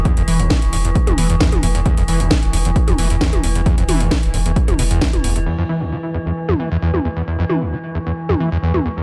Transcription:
<<
  \new Staff \with { instrumentName = "Synth drone" } { \clef bass \time 4/4 \key c \major \tempo 4 = 133 e1~ | e1~ | e1 | e1~ |
e1 | }
  \new Staff \with { instrumentName = "Acid bass" } { \clef bass \time 4/4 \key c \major e,16 f,16 e16 d,16 g16 r16 e,16 e,16 r16 f,16 e16 e,16 e,16 e,16 e,16 e,16 | e,16 f,16 e16 d,16 g16 r16 e,16 e,16 r16 f,16 e16 e,16 e,16 e,16 e,16 e,16 | e,16 f,16 e16 d,16 g16 r16 e,16 e,16 r16 f,16 b,16 e,16 r16 e,16 e,16 e,16 | e,16 f,16 e16 d,16 g16 r16 e,16 e,16 r16 f,16 e16 e,16 e,16 e,16 e,16 e,16 |
e,16 f,16 e16 d,16 g16 r16 e,16 e,16 r16 f,16 e16 e,16 e,16 e,16 e,16 e,16 | }
  \new Staff \with { instrumentName = "Sub bass" } { \clef bass \time 4/4 \key c \major r16 e,,16 e,,16 e,,16 r16 e,,16 e,,16 e,,16 r16 e,,16 e,,16 e,,16 r16 e,,16 e,,16 e,,16 | r16 e,,16 e,,16 e,,16 r16 e,,16 e,,16 e,,16 r16 e,,16 e,,16 e,,16 r16 e,,16 e,,16 e,,16 | r16 e,,16 e,,16 e,,16 r16 e,,16 e,,16 e,,16 r16 e,,16 e,,16 e,,16 r16 e,,16 e,,16 e,,16 | r1 |
r1 | }
  \new DrumStaff \with { instrumentName = "Drums" } \drummode { \time 4/4 <hh bd>16 hh16 hho16 hh16 <hh bd sn>16 hh16 hho16 hh16 <hh bd>16 <hh toml>16 hho16 hh16 <hh bd sn>16 <hh toml>16 hho16 hh16 | <hh bd>16 hh16 hho16 hh16 <hh bd sn>16 hh16 hho16 hh16 <hh bd>16 <hh toml>16 hho16 hh16 <hh bd sn>16 <hh toml>16 hho16 hh16 | <hh bd>16 hh16 <hho toml>16 hh16 <hh bd sn>16 hh16 hho16 hh16 <hh bd>16 <hh toml>16 hho16 hh16 <hh bd sn>16 <hh toml>16 hho16 hh16 | cymc4 r4 r16 toml8. r16 toml8. |
r8 toml8 r4 r16 toml8. r16 toml8. | }
>>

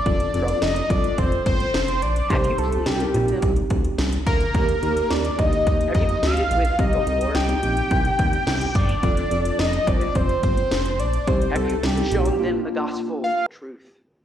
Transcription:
<<
  \new Staff \with { instrumentName = "Analog synth lead" } { \time 4/4 \key c \dorian \tempo 4 = 107 d''4 ees''8 d''8 c''8 c''4 d''8 | c''8 a'8 g'4 r4. bes'8~ | bes'4 d''8 ees''4 ees''8 f''4 | ees''4 g''2~ g''8 d''8~ |
d''4 ees''8 d''8 c''8 c''4 d''8 | c''8 a'8 g'4 r4. f''8 | }
  \new Staff \with { instrumentName = "Tine electric piano" } { \time 4/4 \key c \dorian <c' f' a'>16 r16 <c' f' a'>8. r16 <c' f' a'>4. r4 | <c' ees' g'>4 r16 <c' ees' bes'>16 <c' ees' g'>4. r4 | <bes ees' g'>16 r16 <bes ees' g'>8. r16 <bes ees' g'>4. r4 | <c' ees' g'>4 r16 <c' ees' g'>16 <c' ees' g'>4. r4 |
<c' f' a'>16 r16 <c' f' a'>8. r16 <c' f' c''>4. r4 | <c' ees' g'>4 r16 <c' ees' a'>16 <c' ees' g'>8 <bes d' f'>4. r8 | }
  \new Staff \with { instrumentName = "Analog synth bass" } { \clef bass \time 4/4 \key c \dorian f,,8 f,,8 f,,8 g,,8 f,,8 g,,8 f,,8 bes,,8 | c,8 c,8 c,8 bes,,8 c,8 d,8 c,8 d,8 | ees,8 ees,8 ees,8 d,8 ees,8 f,8 d,8 bes,,8 | c,8 c,8 c,8 bes,,8 c,8 ees,8 c,8 g,,8 |
f,,8 f,,8 f,,8 g,,8 f,,8 g,,8 f,,8 bes,,8 | c,8 c,8 c,8 bes,,8 r2 | }
  \new DrumStaff \with { instrumentName = "Drums" } \drummode { \time 4/4 <hh bd>16 hh16 hh16 hh16 <hh sn>16 hh16 <hh bd>16 hh16 <hh bd>16 hh16 <hh bd>16 hh16 <hh sn>16 hh16 hh16 hh16 | <hh bd>16 hh16 hh16 hh16 <hh sn>16 hh16 hh16 hh16 <hh bd>16 hh16 <hh bd>16 hh16 <hh sn>16 hh16 <hh bd>16 hh16 | <hh bd>16 hh16 hh16 hh16 <hh sn>16 hh16 <hh bd>16 hh16 <hh bd>16 hh16 <hh bd>16 hh16 <hh sn>16 hh16 hh16 hh16 | <hh bd>16 hh16 hh16 hh16 <hh sn>16 hh16 hh16 hh16 <hh bd>16 hh16 <hh bd>16 hh16 <hh sn>16 hh16 <hh bd>16 hh16 |
<hh bd>16 hh16 hh16 hh16 <hh sn>16 hh16 <hh bd>16 hh16 <hh bd>16 hh16 <hh bd>16 hh16 <hh sn>16 hh16 hh16 hh16 | <hh bd>16 hh16 hh16 hh16 <hh sn>16 hh16 hh16 hh16 r4 r4 | }
>>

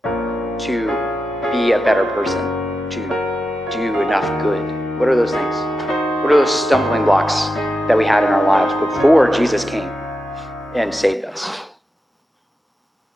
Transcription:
<<
  \new Staff \with { instrumentName = "Grand piano" } { \time 4/4 \key des \major \tempo 4 = 108 << { r1 | r2 r8 <f' des''>8 <aes' f''>16 <bes' ges''>8 r16 | r1 | r1 |
r1 | } \\ { <des' f' bes'>4~ <des' f' bes'>16 r16 <des' f' aes'>8. r16 <des' f' aes'>8. <des' f' c''>8. | <des' ges' bes'>4~ <des' ges' bes'>16 r16 <des' ges' bes'>8. r4 r16 <ees' ges' bes'>8~ | <ees' ges' bes'>4~ <ees' ges' bes'>16 r16 <ees' ges' aes'>8. r16 <ees' ges' c''>8. <ees' ges' aes'>8. | <ees' aes' c''>4~ <ees' aes' c''>16 r16 <ees' aes' ees''>8. r16 <ees' aes' ees''>8. <ees' aes' c''>8. |
<ees' f' des''>1 | } >> }
  \new Staff \with { instrumentName = "Grand piano" } { \clef bass \time 4/4 \key des \major <bes,, bes,>1 | <ges,, ges,>2.~ <ges,, ges,>8 <ees, ees>8~ | <ees, ees>2.~ <ees, ees>8 r8 | <aes,, aes,>1 |
des,1 | }
>>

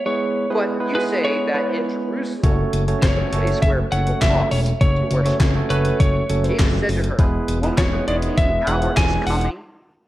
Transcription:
<<
  \new Staff \with { instrumentName = "Lead electric guitar" } { \time 4/4 \key fis \minor \tempo 4 = 101 cis''4 r8 b'8 cis''4 r4 | r4 cis''4 e''8 fis''8 e''8 cis''8 | cis''4 r8 b'8 cis''4 r4 | r4 cis''8 d''8 e''8 fis''8 gis''8 fis''8 | }
  \new Staff \with { instrumentName = "Tine electric piano" } { \time 4/4 \key fis \minor <gis b e' gis' b'>8. <gis b e' gis' b'>8 <gis b e' gis' b'>16 <gis b e' gis' b'>4 <gis b e' gis' b'>4~ <gis b e' gis' b'>16 r16 | <a cis' fis' a' cis''>8. <a cis' fis' a' cis''>8 <a cis' fis' a' cis''>16 <a cis' fis' a' cis''>4 <a cis' fis' a' cis''>4~ <a cis' fis' a' cis''>16 r16 | <a cis' fis' a' cis''>8. <a cis' fis' a' cis''>8 <a cis' fis' a' cis''>16 <a cis' fis' a' cis''>4 <a cis' fis' a' cis''>4~ <a cis' fis' a' cis''>16 r16 | <gis b e' gis' b'>8. <gis b e' gis' b'>8 <gis b e' gis' b'>16 <gis b e' gis' cis''>4 <gis b e' gis' cis''>4~ <gis b e' gis' cis''>16 r16 | }
  \new Staff \with { instrumentName = "Analog synth bass" } { \clef bass \time 4/4 \key fis \minor r1 | fis,,8 fis,,8 fis,,8 fis,,8 fis,,8 fis,,8 fis,,8 e,,8 | fis,,8 fis,,8 fis,,8 fis,,8 fis,,8 fis,,8 fis,,8 fis,,8 | e,,8 e,,8 e,,8 e,,8 e,,8 e,,8 e,,8 e,,8 | }
  \new DrumStaff \with { instrumentName = "Drums" } \drummode { \time 4/4 r4 r4 r4 r4 | <hh bd>8 hh16 hh16 <hc hh bd sn>8 hh16 hh16 <hh bd>8 hh16 hh16 <hc hh bd sn>8 hho16 hh16 | <hh bd>8 hh16 hh16 <hc hh bd sn>8 hh16 hh16 <hh bd>8 hh16 hh16 <hc hh bd sn>8 hho16 hh16 | <hh bd>8 hh16 hh16 <hc hh bd sn>8 hh16 hh16 <hh bd>8 hh16 hh16 <hc hh bd sn>8 hho16 hh16 | }
>>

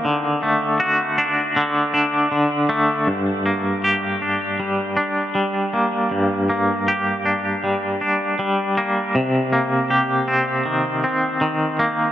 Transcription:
\new Staff \with { instrumentName = "Clean electric guitar" } { \time 4/4 \key g \minor \tempo 4 = 79 d8 a8 fis'8 d'8 d8 d'8 d8 a8 | g,8 bes8 g'8 d'8 g8 d'8 g8 bes8 | g,8 bes8 g'8 d'8 g8 d'8 g8 bes8 | c8 bes8 g'8 c'8 ees8 c'8 ees8 bes8 | }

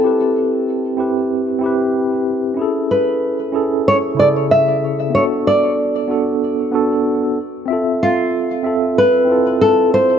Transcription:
<<
  \new Staff \with { instrumentName = "Nylon-string guitar" } { \time 4/4 \key a \major \tempo 4 = 94 a'2.~ a'8 r8 | r8 b'4. cis''8 d''8 e''4 | cis''8 d''2. r8 | r8 f'4. b'4 a'8 c''8 | }
  \new Staff \with { instrumentName = "Tine electric piano" } { \time 4/4 \key a \major <c' e' g' b'>4. <c' e' g' b'>4 <c' e' g' b'>4. | <cis' e' gis' a'>4. <cis' e' gis' a'>4 <cis e' gis' a'>4. | <b d' fis' a'>4. <b d' fis' a'>4 <b d' fis' a'>4 r8 | <c' f' a' e''>4. <c' f' a' e''>4 <c' e' f' a'>4. | }
>>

